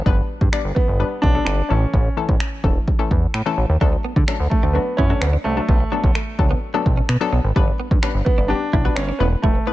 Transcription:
0.06 G1 G3 B3 D4 B4, kick
0.41 G2, kick
0.53 G3 B3 D4 D5, finger snap
0.65 G1
0.75 B3, kick
0.88 G1
1.00 G3 B3 D4 B4
1.22 B1 D4, kick
1.35 G3 B3 D4 A4
1.45 G1 D4, finger snap
1.69 A1 E3 A3 C#4 A4
1.94 A1, kick
2.17 E3 A3 C#4 A4
2.29 A1, kick
2.40 finger snap
2.64 E1 E3 A3 C#4 A4, kick
2.88 kick
2.99 E3 A3 C#4 A4
3.11 E2, kick
3.34 A2, finger snap
3.46 E3 A3 C#4 A4
3.58 A1
3.69 D#2
3.81 D2 F#3 A3 D4 A4, kick
3.93 muted clean electric guitar stroke
4.04 B3
4.16 D3, kick
4.28 F#3 A3 C#4 D4 A4, finger snap
4.40 D2
4.50 A3, muted clean electric guitar stroke, kick
4.63 D2 D4
4.73 F#3 A3 B3 D4 F#4, muted clean electric guitar stroke
4.97 F#2 C#4 E4, kick
5.10 F#3 A3 D4 F#4 A4
5.20 D2 B3, finger snap, muted clean electric guitar stroke
5.33 D4
5.44 C2 A3 C#4
5.57 F#3 A3 D4 A4
5.68 B1 B3, kick
5.80 muted clean electric guitar stroke
5.92 F#3 B3 D4 A4
6.04 B1, kick
6.15 A3, finger snap
6.39 C#2 F#3 B3 D4 A4, muted clean electric guitar stroke, kick
6.51 B3
6.74 F#3 A3 B3 D4 A4
6.86 B1, muted clean electric guitar stroke, kick
6.97 C#4
7.09 B2, finger snap
7.21 F#3 B3 D4 A4
7.32 B1 B3
7.44 G#1
7.56 G1 G3 B3 D4 B4, kick
7.68 muted clean electric guitar stroke
7.80 B3
7.91 G2, kick
8.03 G3 B3 C#4 D4 B4, finger snap
8.15 G1
8.25 B3, muted clean electric guitar stroke, kick
8.38 G1 D4
8.48 G3 B3 D4 G4, muted clean electric guitar stroke
8.73 B1 E4, kick
8.85 G3 B3 D4 F#4 B4
8.96 G1 C#4, finger snap
9.09 D4
9.19 E1 A3 B3 C#4 E4 B4
9.42 E1 A3 E4, kick
9.55 muted clean electric guitar stroke
9.67 A3 B3 E4 B4

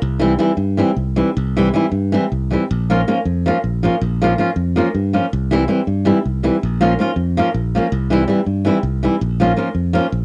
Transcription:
0.02 C2
0.19 E3 G3 C4 E4
0.39 E3 G3 C4 E4
0.57 G2
0.77 E3 G3 C4 E4
0.96 C2
1.16 E3 G3 C4 E4
1.37 C2
1.57 E3 G3 C4 E4
1.74 E3 G3 C4 E4
1.92 G2
2.12 E3 G3 C4 E4
2.32 C2
2.51 E3 G3 C4 E4
2.71 A#1
2.90 F3 A#3 C#4 F4
3.08 F3 A#3 C#4 F4
3.25 F2
3.46 F3 A#3 C#4 F4
3.64 A#1
3.83 F3 A#3 C#4 F4
4.01 A#1
4.22 F3 A#3 C#4 F4
4.38 F3 A#3 C#4 F4
4.56 F2
4.76 F3 A#3 C#4 F4
4.95 G2
5.13 F3 A#3 C#4 F4
5.33 C2
5.51 E3 G3 C4 E4
5.68 E3 G3 C4 E4
5.87 G2
6.05 E3 G3 C4 E4
6.25 C2
6.43 E3 G3 C4 E4
6.63 A#1
6.81 F3 A#3 C#4 F4
6.99 F3 A#3 C#4 F4
7.16 F2
7.37 F3 A#3 C#4 F4
7.54 A#1
7.75 F3 A#3 C#4 F4
7.92 C2
8.10 E3 G3 C4 E4
8.28 E3 G3 C4 E4
8.46 G2
8.65 E3 G3 C4 E4
8.83 C2
9.03 E3 G3 C4 E4
9.21 A#1
9.40 F3 A#3 C#4 F4
9.56 F3 A#3 C#4 F4
9.75 F2
9.93 F3 A#3 C#4 F4
10.12 A#1

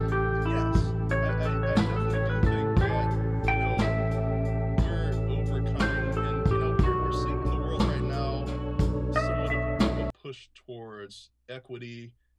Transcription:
Already playing: A1 C#3 G4 A4
0.08 closed hi-hat
0.12 G4
0.41 closed hi-hat
0.46 E4
0.75 A1, kick, closed hi-hat
1.09 C#5, closed hi-hat
1.29 B4
1.42 A4, closed hi-hat
1.63 C#5
1.75 A1, snare, closed hi-hat
1.79 B4
1.96 A4
2.10 closed hi-hat
2.14 C#5
2.30 B4
2.43 A2 A4, kick, closed hi-hat
2.76 A1 C5 D5 G#5, kick, closed hi-hat
2.81 A4
3.10 C#4 G4 A4, closed hi-hat
3.43 A1, closed hi-hat
3.48 G5
3.77 A1, snare, closed hi-hat
3.82 E5
4.11 closed hi-hat
4.45 closed hi-hat
4.78 A1, kick, closed hi-hat
5.12 closed hi-hat
5.45 closed hi-hat
5.78 A1, snare, closed hi-hat
5.82 C5
6.12 closed hi-hat
6.17 A4
6.45 A1, kick, closed hi-hat
6.51 G4
6.77 B1 D#4 A#4 D5, kick, closed hi-hat
6.84 F#4
7.12 D4 A4 C#5, closed hi-hat
7.45 B1, closed hi-hat
7.78 B1, snare, closed hi-hat
8.12 closed hi-hat
8.46 snare, closed hi-hat
8.79 B1, kick, closed hi-hat
9.13 E5, closed hi-hat
9.46 closed hi-hat
9.50 E5
9.79 B1, snare, closed hi-hat

